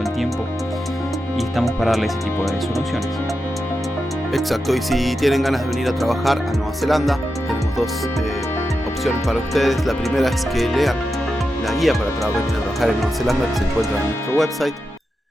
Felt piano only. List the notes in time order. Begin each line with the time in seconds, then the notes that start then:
0.06 D#4
0.32 C4
0.47 D#4
0.59 C4
0.87 C4
1.00 C#4
1.27 C4
1.54 C4
1.67 C4
1.82 F4
1.95 D#4
2.09 F4
2.23 D#4
2.50 C4
2.62 D#4
2.76 C4
3.03 C4
3.16 C#4
3.43 C4
3.70 C4
3.84 C4
3.97 F4
4.11 D#4
4.24 F4
4.37 D#4
4.65 C4
4.79 D#4
4.92 C4
5.19 C4
5.34 C#4
5.60 C4
5.86 C4
5.99 C4
6.14 F4
6.27 D#4
6.40 F4
6.53 D#4
6.81 C4
6.94 C#4
7.09 C4
7.35 C4
7.48 C#4
7.76 C4
8.03 C4
8.17 C4
8.30 F4
8.44 D#4
8.57 F4
8.70 D#4
8.97 C4
9.11 C#4
9.24 C4
9.52 C4
9.64 C#4
9.92 C4
10.18 C4
10.32 C4
10.46 F4
10.60 D#4
10.74 F4
10.87 F4
11.14 C#4
11.27 F4
11.41 C#4
11.68 C#4
11.81 D#4
12.08 C#4
12.35 C#4
12.49 C#4
12.62 F4
12.76 D#4
12.89 F4
13.02 F4
13.29 C#4
13.44 F4
13.57 C#4
13.84 C#4
13.98 D#4